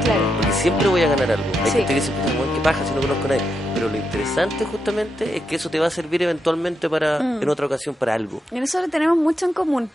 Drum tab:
RD |x-x-x-x-x-x-x-x-|x-x-x-x-x-x-x-x-|x-x-x-x---------|
SD |----o-----o-o---|----oo----o-o--o|----o---o-------|
T1 |----------------|----------------|----------oo----|
T2 |----------------|----------------|------------o---|
FT |----------------|----------------|--------------oo|
BD |o-o-----o-----o-|o-----o---------|o-o---o---------|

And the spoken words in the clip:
Claro. Porque siempre voy a ganar algo. Hay Sí. gente que dice, puta, weón, qué paja si no conozco a nadie. Pero lo interesante justamente es que eso te va a servir eventualmente para, Mm. en otra ocasión para algo. En eso tenemos mucho en común.